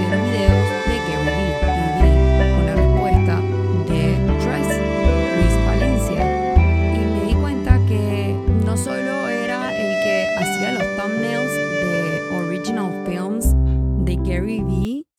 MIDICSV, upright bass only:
0, 0, Header, 1, 2, 480
1, 0, Start_track
1, 0, Key_signature, 1, "major"
1, 0, Tempo, 763359
1, 1258, Time_signature, 6, 3, 24, 8
1, 9337, End_track
2, 0, Start_track
2, 0, Title_t, "Upright bass"
2, 0, Program_c, 0, 32
2, 0, Note_on_c, 0, 43, 82
2, 215, Note_off_c, 0, 43, 0
2, 300, Note_on_c, 0, 43, 83
2, 399, Note_off_c, 0, 43, 0
2, 545, Note_on_c, 0, 38, 81
2, 937, Note_off_c, 0, 38, 0
2, 1017, Note_on_c, 0, 38, 68
2, 1215, Note_off_c, 0, 38, 0
2, 1256, Note_on_c, 0, 36, 87
2, 1650, Note_off_c, 0, 36, 0
2, 1737, Note_on_c, 0, 36, 89
2, 1835, Note_off_c, 0, 36, 0
2, 1971, Note_on_c, 0, 43, 93
2, 2365, Note_off_c, 0, 43, 0
2, 2451, Note_on_c, 0, 36, 77
2, 2648, Note_off_c, 0, 36, 0
2, 2692, Note_on_c, 0, 38, 82
2, 3085, Note_off_c, 0, 38, 0
2, 3172, Note_on_c, 0, 38, 87
2, 3269, Note_off_c, 0, 38, 0
2, 3404, Note_on_c, 0, 33, 86
2, 3800, Note_off_c, 0, 33, 0
2, 3888, Note_on_c, 0, 38, 71
2, 4086, Note_off_c, 0, 38, 0
2, 4123, Note_on_c, 0, 40, 91
2, 4521, Note_off_c, 0, 40, 0
2, 4599, Note_on_c, 0, 40, 94
2, 4703, Note_off_c, 0, 40, 0
2, 4840, Note_on_c, 0, 43, 84
2, 5241, Note_off_c, 0, 43, 0
2, 5329, Note_on_c, 0, 42, 80
2, 5529, Note_off_c, 0, 42, 0
2, 8453, Note_on_c, 0, 36, 65
2, 9046, Note_off_c, 0, 36, 0
2, 9172, Note_on_c, 0, 36, 55
2, 9337, Note_off_c, 0, 36, 0
2, 9337, End_track
0, 0, End_of_file